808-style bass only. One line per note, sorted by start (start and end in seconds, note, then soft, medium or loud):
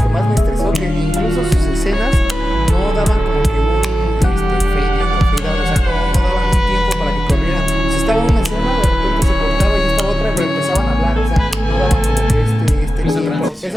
0.00 0.36 A2 loud
0.37 1.48 D#1 loud
1.52 2.11 D1 loud
2.13 2.53 D1 loud
2.52 2.67 A1 loud
2.68 3.05 D1 loud
3.07 3.43 D1 loud
3.45 4.19 A1 loud
4.22 4.59 E1 loud
4.60 5.19 E1 loud
5.21 5.73 E1 loud
5.76 6.13 E1 loud
6.15 6.51 E1 loud
6.53 7.26 E1 medium
7.30 8.25 D1 loud
8.29 8.81 D1 loud
8.84 9.20 D1 loud
9.22 9.59 D1 loud
9.60 10.34 D1 loud
10.76 11.34 A1 loud
11.36 11.89 G#1 medium
11.91 12.28 A1 loud
12.30 12.67 A2 loud
12.68 13.05 E1 loud